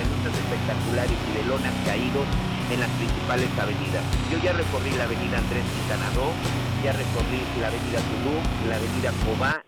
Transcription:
Already playing: F#1 B1 F#2 B2
0.04 B1 F#2 B2, kick, open hi-hat
0.31 G1 B1 F#2 B2, snare, open hi-hat
0.80 open hi-hat
1.07 B0 B1 F#2 B2, kick, open hi-hat
1.56 open hi-hat
1.84 D1, snare, open hi-hat
2.32 D1, kick, open hi-hat
2.60 F#1 B1 F#2 B2, open hi-hat
3.08 B1 F#2 B2, kick, open hi-hat
3.36 G1 B1 F#2 B2, snare, open hi-hat
3.85 open hi-hat
4.12 B0 B1 F#2 B2, kick, crash
4.61 open hi-hat
4.89 D1, snare, open hi-hat
5.38 D1, kick, open hi-hat
5.66 F#1 B1 F#2 B2, open hi-hat
6.14 B1 F#2 B2, kick, open hi-hat
6.42 G1 B1 F#2 B2, snare, open hi-hat
6.92 open hi-hat
7.18 B0 B1 F#2 B2, kick, open hi-hat
7.69 open hi-hat
7.96 D1, snare, open hi-hat
8.45 D1, kick, open hi-hat
8.72 F#1 B1 F#2 B2, open hi-hat
9.20 B1 F#2 B2, kick, open hi-hat
9.49 G1 B1

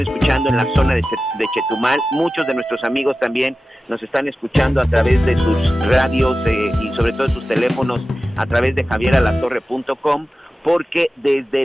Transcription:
0.07 C4 D#4 A4, muted fingered electric bass stroke
0.21 B1 F#3 C4 D#4 A4 D#5, snare, ride
0.35 A5, muted clean electric guitar stroke
0.48 B2, muted clean electric guitar stroke, ride
0.62 C4 D#4 A4
0.75 E2 G3 B3 E4 G4, kick, crash, ride
0.89 muted clean electric guitar stroke
1.04 B5
1.17 A5
1.31 G5
1.44 B5
1.58 A5
1.71 G5
1.84 B5
1.99 A5
2.13 G5
2.39 E5
4.55 D2 C4 D#4 A4, kick, snare, ride
4.83 D#2, muted clean electric guitar stroke, ride
4.96 D#4 A4
5.05 G3
5.10 E2, kick, crash
5.15 B3
5.23 E4
5.38 B4, kick, crash
5.51 D5, crash
5.65 E5, kick, crash
5.79 G5, crash
5.92 E5, kick, crash
6.06 crash
6.19 E5, kick, crash
6.33 crash
6.47 kick, crash
6.60 crash
6.73 kick, crash
6.87 crash
7.01 kick, crash
7.14 crash
7.28 kick, crash
7.41 crash
7.56 snare
7.70 snare
7.82 high tom
7.96 high tom
8.09 high tom
8.23 mid tom
8.36 mid tom
8.50 mid tom
8.63 mid tom
8.77 mid tom
8.91 floor tom
9.04 G3, floor tom
9.13 E2 E5, kick, snare, crash
9.17 B3
9.25 E4

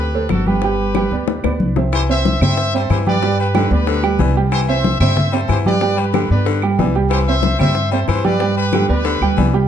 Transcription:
Already playing: D2 G4 B4
0.14 A3 A4 C5, high conga
0.29 G1 F#4 A4, high bongo, low bongo, high conga, claves
0.46 G3 G4 B4 G5, high conga
0.62 G3 G4 G5, high bongo
0.79 high conga
0.95 G3 G4 G5, high bongo, high conga, claves
1.11 D2 B3 B4 D5, high bongo, high conga
1.28 high bongo, high conga
1.44 D2 B3 B4 D5, high bongo, high conga, claves
1.60 C2, high conga
1.76 C4 C5 E5, low bongo, high conga
1.93 E3 G4 C5, high bongo, claves
2.09 C4 C5 E5, high conga
2.25 high bongo, high conga
2.41 G2 G3 C4 C5 E5, high bongo, high conga, low conga, claves
2.58 high bongo, high conga
2.74 G3 C4 A4 C5 E5, high bongo, high conga
2.90 G2 E3 G4 C5, high bongo, low bongo, high conga, claves
3.06 G3 G4 B4 D5 G5, high bongo, high conga
3.23 G3 G4 G5, high bongo, high conga
3.39 G3 G4 B4, high conga
3.54 D3 G3 G4 G5, high bongo, high conga, claves
3.71 D2 B3 G4 B4 D5, high bongo, high conga
3.87 D3, high bongo, high conga
4.03 G3 G4 G5, high bongo, high conga, claves
4.19 C2 E3 B3 B4 D5, high bongo, low bongo, high conga
4.35 G3 G4 G5, high bongo, high conga
4.52 E3 G4 C5, high bongo, high conga, claves
4.68 C4 C5 E5, high conga
4.84 high bongo, high conga
5.00 G2 G3 C4 C5 E5, high bongo, high conga, low conga, claves
5.17 high bongo, high conga, low conga
5.32 G3 C4 A4 C5 E5, high bongo, high conga
5.49 G2 E3 G4 C5, high bongo, low bongo, high conga, claves
5.65 G3 G4 B4 D5 G5, high bongo, high conga
5.81 G3 G4 G5, high bongo, high conga
5.97 G3 G4 B4, high conga
6.13 D3 G3 G4 G5, high bongo, high conga, claves
6.30 G2 B3 G4 B4 D5, high bongo, high conga
6.46 D3, high bongo, high conga
6.62 G3 G4 G5, high bongo, high conga, claves
6.79 C2 E3 B3 B4 D5, high bongo, low bongo, high conga
6.95 G3 G4 G5, high bongo, high conga
7.10 E3 G4 C5, high bongo, high conga, claves
7.28 C4 C5 E5, high conga
7.43 high bongo, high conga
7.59 G2 G3 C4 C5 E5, high bongo, high conga, low conga, claves
7.75 high bongo, high conga
7.91 G3 C4 A4 C5 E5, high bongo, high conga
8.08 G2 E3 G4 C5, high bongo, low bongo, high conga, claves
8.24 G3 G4 B4 D5 G5, high bongo, high conga
8.40 G3 G4 G5, high bongo, high conga
8.57 G3 G4 B4, high conga
8.73 D3 G3 G4 G5, high bongo, high conga, claves
8.89 D2 B3 G4 B4 D5, high bongo, high conga
9.05 D3, high bongo, high conga
9.21 D2 G3 G4 G5, high bongo, high conga, claves
9.37 C2 E3 B3 B4 D5, high bongo, low bongo, high conga
9.54 G3 G4 G5, high bongo, high conga

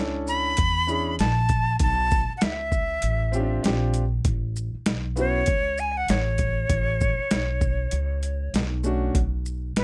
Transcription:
Already playing: C#2 C#4 D4 E4 A4
0.27 B5, shaker
0.57 E2, kick, closed hi-hat
0.87 C#4 D4 E4 G#4, shaker
1.19 A#1 A5, snare, closed hi-hat
1.49 kick, closed hi-hat, shaker
1.79 B1 A5, kick, closed hi-hat
2.11 kick, shaker
2.29 muted upright bass stroke
2.37 F#5, closed hi-hat
2.42 C#2 E5, snare
2.72 kick, shaker
3.02 A1, closed hi-hat
3.32 C4 C#4 F4 G4, shaker
3.40 D4
3.63 A#1 C4 D4 F4 G4, snare, closed hi-hat
3.94 closed hi-hat, shaker
4.25 A1, kick, closed hi-hat
4.56 shaker
4.75 muted upright bass stroke
4.86 B1, snare, closed hi-hat
5.16 B3 C#4 E4 F#4 C#5, shaker
5.46 C#2, kick, closed hi-hat
5.78 G#5, shaker
5.97 F#5
6.08 A1 C#5, snare, closed hi-hat
6.38 kick, closed hi-hat, shaker
6.70 A1, kick, closed hi-hat
7.01 kick, shaker
7.19 muted upright bass stroke
7.31 B1, snare, closed hi-hat
7.61 kick, shaker
7.91 C#2, closed hi-hat
8.23 closed hi-hat, shaker
8.54 B1, snare, closed hi-hat
8.83 A3 C#4 D4 F#4, shaker
9.15 B1, kick, closed hi-hat
9.46 shaker
9.76 A1 B4, snare, closed hi-hat

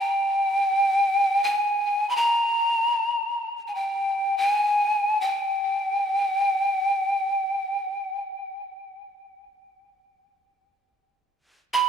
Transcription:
Already playing: G5
1.44 G#5
2.10 B5
2.16 A#5
3.68 G#5
3.75 G5
4.38 G#5
5.21 G5
11.73 B5

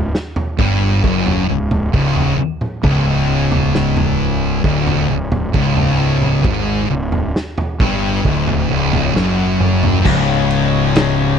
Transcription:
Already playing: C#1
0.15 snare
0.36 floor tom
0.59 G1 G2, kick
1.04 F#1 F#2, kick
1.26 floor tom
1.49 C#1 C#2
1.71 floor tom, mid tom
1.94 C#1 C#2, kick
2.16 floor tom
2.39 muted distorted electric guitar stroke, muted fingered electric bass stroke
2.61 mid tom
2.83 C#1 C#2, kick, floor tom
3.52 floor tom
3.75 snare
3.97 floor tom
4.64 D1 D2, kick
4.87 floor tom
5.09 C#1 C#2
5.32 floor tom, mid tom
5.54 C#1 C#2, kick
5.77 floor tom
6.22 mid tom
6.44 G#1 G#2, kick, floor tom
6.90 C#1 C#2
7.12 floor tom
7.36 snare
7.58 floor tom
7.80 G1 G2, kick, mid tom
8.25 D1 D2, kick
8.47 floor tom
8.70 C#1 C#2
8.93 floor tom, mid tom
9.15 F#1 F#2, snare
9.60 mid tom
9.83 floor tom
10.05 C#1 C#2, kick, crash
10.50 ride
10.95 snare, ride

